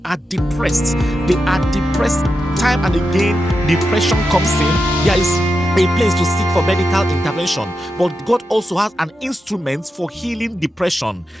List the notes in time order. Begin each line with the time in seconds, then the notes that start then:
0.37 A#1 A#2 D3, kick, riser
0.47 F3
0.59 C4
0.69 A#3, closed hi-hat
0.93 D4
1.00 D3, kick
1.32 C4 D4, closed hi-hat
1.62 C2 C3 D3, kick
1.81 G3
1.94 D4, closed hi-hat
2.18 E4
2.25 D3, kick
2.57 G3, closed hi-hat
2.87 F2 F3 C4, kick
3.13 C4 A4
3.19 C4, closed hi-hat
3.31 G4
3.50 F3, kick
3.74 E4
3.81 D4 F4, closed hi-hat
4.12 D2 D3 E4, kick
4.44 A3 F4, closed hi-hat
4.69 F4 E5
4.75 D3, kick
5.06 F2 F3 F4, kick
5.16 C4
5.56 G4
5.66 A4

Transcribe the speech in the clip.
are depressed. They are depressed time and again depression comes in there is a place to seek for medical intervention, but God also has an instrument for healing depression.